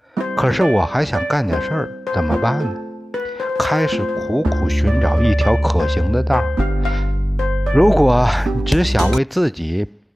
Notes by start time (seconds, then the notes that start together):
0.17 G3 C4 E4 C5
0.61 D5
1.15 D5
1.51 G3 C4 E4 C5
2.07 C5
2.31 A3 C4 F4 C5
2.60 A4
3.14 B4
3.40 C5
3.49 C5
3.56 C5
3.63 C5
3.70 C5
3.78 C5
3.84 C5
3.92 A3 C4 F4 C5
4.00 C5
4.09 C5
4.45 D2 A3 D4 F4 C5
4.87 D5
4.95 D5
5.03 D5
5.10 D5
5.17 D5
5.25 D5
5.41 D5
5.80 C5
6.33 C5
6.57 G1 B3 D4 G4 F5
6.85 F5
7.39 C5
7.66 D5
8.46 B3 D4 G4
8.72 C2, kick, closed hi-hat, cowbell
8.99 C2 C4 E4 G4 C5, closed hi-hat
9.12 C4 E4 G4, cross-stick, closed hi-hat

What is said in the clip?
可是我还想干点事儿，怎么办呢？开始苦苦寻找一条可行的道如果你只想为自己，